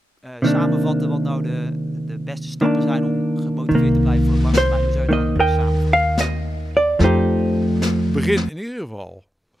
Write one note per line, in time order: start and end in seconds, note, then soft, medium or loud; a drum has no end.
0.42 3.71 C3 soft
0.42 2.60 D#3 soft
0.42 2.61 A#3 soft
0.47 2.63 D4 soft
2.61 3.68 D#3 soft
2.61 3.71 A#3 soft
2.61 3.72 D4 soft
3.69 5.31 C2 medium
3.69 5.07 D#3 soft
3.69 brush sweep soft
3.75 5.09 A#3 soft
4.54 snare soft
4.54 hi-hat pedal soft
4.58 5.07 C5 medium
5.09 6.99 D#3 soft
5.09 5.39 A#3 soft
5.13 5.38 D#5 medium
5.35 6.95 D#2 medium
5.35 brush sweep soft
5.39 6.97 A#4 soft
5.39 6.19 D#5 soft
5.39 5.93 G5 medium
5.93 6.20 F5 medium
6.18 6.70 D#5 medium
6.18 snare soft
6.18 hi-hat pedal soft
6.77 7.00 D5 medium
6.99 8.49 F2 medium
6.99 8.49 F3 soft
6.99 8.49 A3 soft
6.99 8.49 D#4 soft
6.99 brush sweep soft
6.99 snare soft
7.04 8.49 G4 soft
7.04 8.49 C5 medium
7.82 snare soft
7.82 hi-hat pedal soft
8.36 snare soft